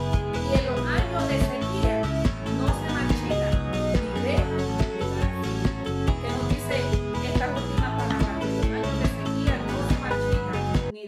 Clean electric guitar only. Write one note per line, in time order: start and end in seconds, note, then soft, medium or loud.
0.00 0.98 E3 medium
0.00 0.54 B3 medium
0.00 0.34 E4 medium
0.00 0.75 G#4 medium
0.13 1.02 G#3 medium
0.34 1.02 E4 soft
0.55 1.02 B3 medium
0.77 0.98 G#4 medium
0.98 2.67 A2 medium
0.98 1.60 A4 medium
1.19 2.24 C#4 soft
1.40 2.03 E4 medium
1.62 2.45 A4 medium
1.83 2.72 A3 medium
2.04 2.72 E4 medium
2.25 2.72 C#4 medium
2.46 2.68 A4 medium
2.68 4.38 G#2 medium
2.68 3.30 G#4 medium
2.89 3.93 B3 medium
3.10 3.72 D#4 medium
3.31 4.15 G#4 medium
3.52 4.36 F#3 medium
3.73 4.42 D#4 medium
3.95 4.42 B3 medium
4.16 4.37 G#4 medium
4.37 6.07 F#3 medium
4.37 5.00 A4 medium
4.59 5.21 C#4 medium
4.80 4.90 E4 medium
4.90 5.42 F#4 soft
5.01 5.85 A4 medium
5.22 5.64 C#4 medium
5.44 6.12 F#4 soft
5.65 6.12 C#4 soft
5.86 6.07 A4 medium
6.08 7.78 E3 medium
6.08 6.71 G#4 medium
6.29 7.34 B3 medium
6.50 7.14 E4 medium
6.72 7.55 G#4 medium
6.93 7.82 G#3 medium
7.14 7.82 E4 medium
7.35 7.82 B3 medium
7.56 7.78 G#4 medium
7.78 9.46 A2 medium
7.78 8.40 A4 medium
7.99 9.03 C#4 medium
8.20 8.82 E4 medium
8.41 9.25 A4 medium
8.62 9.52 A3 medium
8.83 9.51 E4 medium
9.05 9.52 C#4 medium
9.26 9.47 A4 medium
9.47 10.91 G#2 medium
9.47 10.10 G#4 medium
9.69 10.74 B3 medium
9.90 10.53 D#4 medium
10.11 10.91 G#4 medium
10.33 10.91 F#3 medium
10.54 10.91 D#4 medium
10.75 10.91 B3 medium